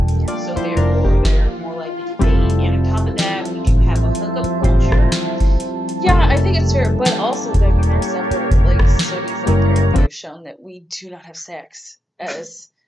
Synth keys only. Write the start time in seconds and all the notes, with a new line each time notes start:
Already playing: G3 A#3 D4 F4 A4
0.28 F4 D5
0.56 E4 C5
0.77 D4 A#4
1.05 A#3 G4
2.19 G3 C4 E4 F4
2.24 A4
4.62 G3 C4 E4 F4 C5
6.06 G3 A#3 C#4 E4
6.11 A4
9.46 G3 A#3 C#4 E4 A#4
9.94 F3 C4 D4 E4
9.98 A4